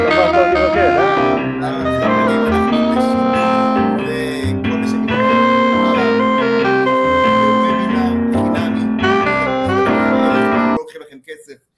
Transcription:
0.07 0.35 E2 medium
0.07 0.68 G2 medium
0.07 0.68 F3 loud
0.07 0.30 D#4 loud
0.33 0.52 F4 loud
0.52 0.65 D2 loud
0.52 0.76 D#4 medium
0.73 1.01 E2 loud
0.73 1.12 G2 medium
0.73 1.12 E3 medium
0.73 1.00 F4 medium
0.98 1.38 G4 loud
1.16 1.30 B1 loud
1.16 1.35 G2 medium
1.16 1.36 E3 medium
1.16 1.35 G3 medium
1.16 1.36 A#3 medium
1.16 1.36 C4 medium
1.16 1.36 D4 medium
1.16 1.36 E4 medium
1.37 1.65 C2 medium
1.37 1.98 C3 medium
1.37 1.98 G3 medium
1.81 1.95 E2 medium
1.85 2.09 D#5 medium
2.01 2.30 A#1 medium
2.01 2.42 C3 medium
2.01 2.41 G3 medium
2.01 2.42 A3 medium
2.01 2.41 A#3 medium
2.01 2.42 C4 medium
2.01 2.42 D4 medium
2.01 2.42 E4 medium
2.08 2.29 C5 medium
2.28 2.47 A#4 medium
2.46 2.60 E2 medium
2.46 2.65 C3 medium
2.46 2.66 A3 medium
2.51 2.70 G4 medium
2.67 2.96 F2 medium
2.67 3.28 C3 medium
2.67 3.29 A#3 medium
2.72 2.91 D#4 medium
2.96 4.19 C4 medium
3.13 3.26 G2 medium
3.33 3.61 A2 medium
3.33 3.72 C3 medium
3.33 3.73 A3 medium
3.75 3.90 G2 medium
3.75 3.96 C3 medium
3.75 3.95 G3 medium
3.75 3.96 A3 medium
3.75 3.95 A#3 medium
3.75 3.95 C4 medium
3.75 3.96 D4 medium
3.75 3.96 G4 medium
3.98 4.26 C2 medium
3.98 4.59 C3 medium
3.98 4.59 G3 medium
4.43 4.56 G2 medium
4.64 4.92 A2 medium
4.64 5.03 C3 medium
4.64 5.04 A3 medium
5.08 5.22 A#2 medium
5.08 5.27 C3 medium
5.08 5.27 A3 medium
5.08 5.99 C5 loud
5.29 5.57 A2 medium
5.29 5.90 C3 medium
5.29 5.90 A#3 loud
5.72 5.87 G2 medium
5.72 5.92 G3 medium
5.72 5.92 A#3 medium
5.72 5.92 C4 medium
5.72 5.92 D4 medium
5.72 5.92 E4 medium
5.94 6.22 A2 medium
5.94 6.33 C3 medium
5.94 6.34 A3 medium
5.94 6.21 A#4 medium
6.19 6.43 C5 medium
6.38 6.52 C3 medium
6.38 6.57 C3 medium
6.38 6.58 A3 medium
6.38 6.61 A#4 medium
6.59 6.88 C2 medium
6.59 7.20 C3 medium
6.59 7.20 G3 medium
6.64 6.83 G4 medium
6.86 8.10 C5 medium
7.04 7.18 E2 medium
7.24 7.53 A#1 medium
7.24 7.64 C3 medium
7.24 7.64 A3 loud
7.69 7.82 E2 medium
7.69 7.88 C3 medium
7.69 7.88 A3 medium
7.89 8.18 F2 medium
7.89 8.51 C3 medium
7.89 8.51 A#3 medium
8.33 8.47 G2 medium
8.33 8.53 G3 medium
8.33 8.54 A#3 medium
8.33 8.54 C4 medium
8.33 8.54 D4 medium
8.33 8.54 E4 medium
8.55 8.84 A2 loud
8.55 8.95 C3 medium
8.55 8.95 A3 medium
8.99 9.13 G2 medium
8.99 9.18 C3 medium
8.99 9.18 A3 medium
9.03 9.22 G4 medium
9.20 9.48 C2 medium
9.20 9.82 C3 medium
9.20 9.82 G3 medium
9.26 9.49 D4 medium
9.47 9.66 C4 medium
9.64 9.78 G2 medium
9.69 9.92 G4 medium
9.86 10.14 A2 medium
9.86 10.25 C3 medium
9.86 10.77 G3 medium
9.86 10.25 A3 medium
9.86 10.77 C4 medium
9.86 10.77 D4 medium
9.86 10.77 E4 medium
9.86 10.77 A#4 medium
9.90 10.14 D4 medium
10.12 10.31 C4 medium
10.30 10.43 A#2 medium
10.30 10.49 C3 medium
10.30 10.50 A3 medium
10.34 10.57 G4 medium
10.52 10.77 A2 medium
10.52 10.77 C3 medium
10.52 10.77 A#3 medium
10.56 10.75 D4 medium

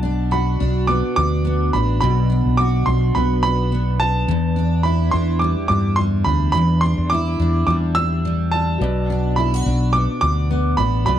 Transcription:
0.00 0.56 B1 loud
0.00 2.00 B2 medium
0.00 0.60 D4 medium
0.00 0.34 A5 medium
0.31 2.57 F#4 medium
0.31 0.90 B5 medium
0.60 1.01 B1 medium
0.60 1.17 D4 medium
0.87 1.44 B3 medium
0.87 1.15 D6 medium
1.16 1.70 D2 medium
1.16 1.73 D4 medium
1.16 1.75 D6 loud
1.45 3.15 B3 medium
1.73 2.00 A1 loud
1.73 2.29 D4 medium
1.73 1.99 B5 medium
2.01 2.42 B1 loud
2.01 4.28 B2 medium
2.01 2.59 B5 medium
2.30 2.86 D4 medium
2.46 2.83 B1 medium
2.57 4.34 F#4 medium
2.57 2.87 D6 medium
2.86 3.13 B1 loud
2.86 3.43 D4 medium
2.86 3.15 C6 medium
3.15 4.24 B1 loud
3.15 3.72 B3 medium
3.15 3.41 B5 medium
3.43 4.00 D4 medium
3.43 4.01 B5 loud
3.72 5.41 B3 medium
4.00 4.56 D4 medium
4.00 4.81 A5 loud
4.28 5.09 E2 loud
4.28 6.54 E2 medium
4.56 5.13 D4 medium
4.83 7.11 E4 medium
4.83 5.10 B5 medium
5.11 5.54 E2 loud
5.11 5.69 D4 medium
5.11 5.38 C6 medium
5.39 5.97 G3 medium
5.39 5.67 D6 medium
5.68 6.22 G2 loud
5.68 6.26 D4 medium
5.68 5.95 D6 medium
5.96 7.67 G3 medium
5.96 6.03 C6 medium
6.24 6.52 D2 medium
6.24 6.83 D4 medium
6.24 6.51 B5 medium
6.52 6.95 E2 loud
6.52 8.81 E2 medium
6.52 6.82 B5 loud
6.81 7.39 D4 medium
6.81 7.11 C6 medium
6.98 7.36 E2 loud
7.10 8.87 E4 medium
7.10 7.65 D6 loud
7.40 7.65 E2 medium
7.40 7.96 D4 medium
7.67 8.76 E2 loud
7.67 8.24 G3 medium
7.67 7.73 D6 medium
7.95 8.53 D4 medium
7.95 8.53 E6 loud
8.25 8.87 G3 medium
8.51 9.10 D4 medium
8.51 9.39 A5 loud
8.78 9.61 B1 loud
8.78 11.05 B2 medium
8.78 11.01 F#4 medium
8.78 11.02 B4 medium
8.78 11.03 D5 medium
9.10 9.66 D4 medium
9.36 9.54 E4 medium
9.36 9.89 B5 medium
9.54 11.19 F#4 medium
9.66 10.06 B1 loud
9.66 10.22 D4 medium
9.93 10.50 B3 medium
9.93 10.19 D6 medium
10.21 10.74 D2 medium
10.21 10.78 D4 medium
10.21 10.80 D6 loud
10.51 11.19 B3 medium
10.77 11.04 A1 medium
10.77 11.19 D4 medium
10.77 11.04 B5 medium
11.05 11.19 B1 loud
11.05 11.19 B2 medium
11.05 11.19 F#4 medium
11.05 11.19 B4 medium
11.05 11.19 D5 medium
11.05 11.19 B5 medium

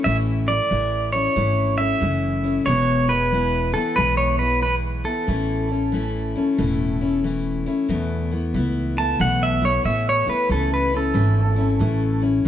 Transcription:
0.04 0.59 A1 medium
0.04 0.49 A2 medium
0.04 0.49 E3 medium
0.04 0.49 A3 medium
0.04 0.49 C#4 medium
0.04 0.47 E4 medium
0.04 0.16 E5 loud
0.48 0.69 A3 soft
0.48 0.71 E4 medium
0.48 1.12 D5 medium
0.70 1.27 A1 medium
0.70 1.14 E3 medium
0.70 1.13 A3 medium
0.70 1.11 E4 medium
1.12 1.34 A3 soft
1.12 1.35 C#4 soft
1.12 1.35 E4 medium
1.12 1.77 C#5 medium
1.36 1.92 G#1 medium
1.36 1.79 E3 medium
1.36 1.78 A3 medium
1.36 1.77 C#4 medium
1.36 1.76 E4 medium
1.78 2.00 A3 soft
1.78 2.01 C#4 soft
1.78 2.01 E4 soft
1.78 2.65 E5 loud
2.00 2.57 F#1 medium
2.00 2.44 E3 medium
2.00 2.45 A3 medium
2.00 2.43 C#4 medium
2.00 2.42 E4 medium
2.44 2.67 A3 soft
2.44 2.67 C#4 medium
2.44 2.66 E4 medium
2.66 3.73 E1 medium
2.66 3.10 E2 medium
2.66 3.10 B2 medium
2.66 3.09 E3 medium
2.66 3.09 G#3 medium
2.66 3.08 B3 medium
2.66 3.07 E4 medium
2.66 3.11 C#5 medium
3.08 3.30 E3 soft
3.08 3.31 G#3 soft
3.08 3.31 B3 soft
3.08 3.32 E4 soft
3.08 3.71 B4 medium
3.31 3.75 E3 medium
3.31 3.75 G#3 medium
3.31 3.74 B3 medium
3.31 3.73 E4 medium
3.74 3.96 E3 soft
3.74 3.97 B3 soft
3.74 3.97 E4 medium
3.74 3.98 A4 medium
3.96 5.03 B1 medium
3.96 4.40 E2 medium
3.96 4.40 B2 medium
3.96 4.41 E3 medium
3.96 4.40 G#3 medium
3.96 4.39 B3 medium
3.96 4.38 E4 medium
3.96 4.17 B4 medium
4.17 4.39 C#5 medium
4.39 4.60 E3 soft
4.39 4.61 G#3 soft
4.39 4.62 B3 soft
4.39 4.62 E4 soft
4.39 4.61 B4 medium
4.61 5.05 E3 medium
4.61 5.06 G#3 medium
4.61 5.04 B3 medium
4.61 5.03 E4 medium
4.61 4.74 B4 medium
5.04 5.26 E3 soft
5.04 5.28 B3 soft
5.04 5.27 E4 medium
5.04 7.19 A4 medium
5.27 6.34 A1 medium
5.27 5.71 A2 medium
5.27 5.71 E3 medium
5.27 5.71 A3 medium
5.27 5.70 C#4 medium
5.27 5.69 E4 medium
5.70 5.92 A3 soft
5.70 5.92 C#4 soft
5.70 5.93 E4 soft
5.92 6.36 E3 medium
5.92 6.36 A3 medium
5.92 6.36 C#4 medium
5.92 6.34 E4 medium
6.35 6.57 A3 medium
6.35 6.58 C#4 medium
6.35 6.58 E4 medium
6.58 7.64 E1 medium
6.58 7.01 A2 medium
6.58 7.02 E3 medium
6.58 7.02 A3 medium
6.58 7.01 C#4 medium
6.58 7.00 E4 medium
7.01 7.23 A3 soft
7.01 7.24 C#4 soft
7.01 7.24 E4 medium
7.24 7.67 E3 medium
7.24 7.67 A3 medium
7.24 7.66 C#4 medium
7.24 7.65 E4 medium
7.66 7.88 A3 soft
7.66 7.89 C#4 medium
7.66 7.89 E4 medium
7.89 8.32 E2 medium
7.89 8.52 E2 medium
7.89 8.32 B2 medium
7.89 8.32 E3 medium
7.89 8.32 A3 medium
7.89 8.31 B3 medium
7.89 8.30 E4 medium
8.31 8.52 E3 soft
8.31 8.53 A3 soft
8.31 8.54 B3 medium
8.31 8.54 E4 soft
8.54 9.18 C#2 medium
8.54 8.97 E3 medium
8.54 8.97 A3 medium
8.54 8.96 B3 medium
8.54 8.95 E4 medium
8.96 9.19 E3 soft
8.96 9.19 A3 soft
8.96 9.19 B3 soft
8.96 9.19 E4 medium
8.96 9.19 A5 medium
9.19 9.83 B1 medium
9.19 9.62 E2 medium
9.19 9.62 B2 medium
9.19 9.62 E3 medium
9.19 9.62 A3 medium
9.19 9.61 B3 medium
9.19 9.60 E4 medium
9.19 9.42 F#5 medium
9.43 9.63 E5 medium
9.62 9.82 E3 soft
9.62 9.83 A3 soft
9.62 9.84 B3 soft
9.62 9.84 E4 medium
9.62 9.85 C#5 medium
9.84 10.25 A1 medium
9.84 10.27 E3 medium
9.84 10.27 A3 medium
9.84 10.26 B3 medium
9.84 10.26 E4 medium
9.84 10.06 E5 medium
10.09 10.29 C#5 medium
10.27 10.48 E3 soft
10.27 10.48 A3 soft
10.27 10.49 B3 soft
10.27 10.49 E4 medium
10.27 10.50 B4 medium
10.27 muted upright bass stroke soft
10.49 11.13 C#2 medium
10.49 10.92 E3 medium
10.49 10.93 A3 medium
10.49 10.92 C#4 medium
10.49 10.91 E4 medium
10.49 10.72 A4 medium
10.74 10.94 B4 medium
10.92 11.13 A3 soft
10.92 11.14 C#4 medium
10.92 11.14 E4 medium
10.97 12.22 A4 medium
11.13 11.78 G#1 medium
11.13 11.57 E3 medium
11.13 11.57 A3 medium
11.13 11.56 C#4 medium
11.13 11.55 E4 medium
11.56 11.79 A3 soft
11.56 11.79 C#4 medium
11.56 11.79 E4 medium
11.79 12.44 A1 medium
11.79 12.23 E3 medium
11.79 12.23 A3 medium
11.79 12.22 C#4 medium
11.79 12.21 E4 medium
12.22 12.44 A3 soft
12.22 12.45 C#4 medium
12.22 12.45 E4 medium

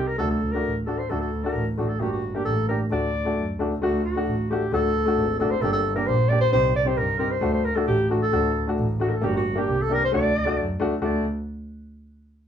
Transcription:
0.07 0.17 A#4 medium
0.18 0.47 D2 medium
0.18 0.36 A3 medium
0.18 0.37 D4 medium
0.18 0.37 F#4 medium
0.18 0.30 A4 loud
0.30 0.54 A4 medium
0.52 0.71 A3 medium
0.52 0.71 D4 medium
0.52 0.72 F#4 medium
0.52 0.76 A#4 loud
0.65 0.92 A1 medium
0.86 0.99 A3 medium
0.86 0.99 D4 medium
0.86 0.99 F#4 medium
0.86 1.00 A4 medium
0.99 1.11 C5 medium
1.09 1.37 D2 medium
1.09 1.27 A3 medium
1.09 1.28 D4 medium
1.09 1.28 F#4 medium
1.09 1.20 A4 medium
1.21 1.45 A4 medium
1.44 1.61 A3 medium
1.44 1.61 D4 medium
1.44 1.62 F#4 medium
1.44 1.67 A#4 medium
1.55 1.82 A1 loud
1.77 1.89 A3 medium
1.77 1.90 D4 medium
1.77 1.90 F#4 medium
1.88 2.02 A4 loud
2.00 2.28 G1 medium
2.00 2.17 A#3 medium
2.00 2.18 D4 medium
2.00 2.12 F#4 medium
2.00 2.19 G4 medium
2.12 2.37 F#4 medium
2.35 2.52 A#3 medium
2.35 2.52 D4 medium
2.35 2.45 G4 medium
2.35 2.52 G4 medium
2.45 2.73 A1 loud
2.45 2.67 A4 loud
2.69 2.80 A#3 medium
2.69 2.80 D4 medium
2.69 2.81 G4 medium
2.69 2.79 A#4 medium
2.90 3.18 D2 medium
2.90 3.08 A3 medium
2.90 3.08 D4 medium
2.90 3.09 F#4 medium
2.90 3.55 D5 medium
3.25 3.42 A3 medium
3.25 3.43 D4 medium
3.25 3.43 F#4 medium
3.37 3.57 F#2 medium
3.59 3.79 D2 medium
3.59 3.70 A3 medium
3.59 3.71 D4 medium
3.59 3.71 F#4 medium
3.81 4.09 D2 medium
3.81 3.99 A3 medium
3.81 3.99 D4 medium
3.81 4.03 F#4 loud
3.81 3.99 F#4 medium
4.05 4.46 F#4 medium
4.16 4.32 A3 medium
4.16 4.33 D4 medium
4.16 4.33 F#4 medium
4.27 4.54 A1 medium
4.50 4.61 A3 medium
4.50 4.62 D4 medium
4.50 4.62 F#4 medium
4.50 4.71 G4 medium
4.72 4.99 D2 loud
4.72 4.89 A3 medium
4.72 4.89 D4 medium
4.72 4.90 F#4 medium
4.72 5.36 A4 loud
5.06 5.23 A3 medium
5.06 5.23 D4 medium
5.06 5.24 F#4 medium
5.17 5.44 G#1 loud
5.39 5.51 A3 medium
5.39 5.52 D4 medium
5.39 5.52 F#4 medium
5.39 5.52 A4 loud
5.51 5.63 C5 loud
5.61 5.89 G1 loud
5.61 5.79 A#3 medium
5.61 5.79 D4 medium
5.61 5.80 G4 medium
5.61 5.72 A4 loud
5.73 5.94 A4 loud
5.96 6.13 A#3 medium
5.96 6.13 D4 medium
5.96 6.14 G4 medium
5.96 6.08 A#4 medium
6.07 6.35 A#1 loud
6.07 6.30 C5 loud
6.29 6.41 A#3 medium
6.29 6.42 D4 medium
6.29 6.42 G4 medium
6.29 6.40 D5 medium
6.41 6.51 C5 loud
6.52 6.80 C2 loud
6.52 6.69 C4 medium
6.52 6.70 D#4 medium
6.52 6.70 G4 medium
6.52 6.73 C5 loud
6.76 6.89 D5 loud
6.85 7.03 C4 medium
6.85 7.03 D#4 medium
6.85 7.04 G4 medium
6.85 6.99 C5 loud
6.97 7.25 G2 medium
6.97 7.19 A#4 loud
7.19 7.31 C4 medium
7.19 7.31 D#4 medium
7.19 7.32 G4 medium
7.19 7.32 A#4 medium
7.31 7.53 C5 loud
7.41 7.69 D2 loud
7.41 7.59 A3 medium
7.41 7.59 D4 medium
7.41 7.59 F#4 medium
7.54 7.66 C5 medium
7.64 7.77 A#4 loud
7.75 7.93 A3 medium
7.75 7.93 D4 medium
7.75 7.94 F#4 medium
7.75 7.87 A4 medium
7.87 8.15 A1 loud
7.87 8.09 G4 loud
8.10 8.21 A3 medium
8.10 8.22 D4 medium
8.10 8.21 F#4 medium
8.10 8.22 F#4 medium
8.22 8.70 A4 loud
8.32 8.60 D2 loud
8.32 8.49 A3 medium
8.32 8.50 D4 medium
8.32 8.50 F#4 medium
8.67 8.84 A3 medium
8.67 8.84 D4 medium
8.67 8.85 F#4 medium
8.78 9.05 A1 loud
9.00 9.11 A3 medium
9.00 9.12 D4 medium
9.00 9.12 F#4 medium
9.00 9.11 F#4 medium
9.09 9.15 A#4 medium
9.14 9.27 A4 medium
9.22 9.51 G1 loud
9.22 9.39 A#3 medium
9.22 9.40 D4 medium
9.22 9.40 G4 medium
9.26 9.36 F#4 medium
9.37 9.61 F#4 medium
9.56 9.73 A#3 medium
9.56 9.74 D4 medium
9.56 9.74 G4 medium
9.56 9.83 G4 medium
9.69 9.96 C2 medium
9.82 9.95 A4 loud
9.90 10.02 A#3 medium
9.90 10.02 D4 medium
9.90 10.03 G4 medium
9.90 10.04 A#4 loud
10.04 10.14 C5 loud
10.12 10.41 D2 medium
10.12 10.30 A3 medium
10.12 10.30 D4 medium
10.12 10.31 F#4 medium
10.12 10.78 D5 loud
10.45 10.63 A3 medium
10.45 10.63 D4 medium
10.45 10.64 F#4 medium
10.59 10.79 F#2 medium
10.80 11.01 D2 medium
10.80 10.92 A3 medium
10.80 10.92 D4 medium
10.80 10.93 F#4 medium
11.02 11.25 D2 medium
11.02 11.24 A3 medium
11.02 11.24 D4 medium
11.02 11.24 F#4 medium
11.02 11.25 D5 medium

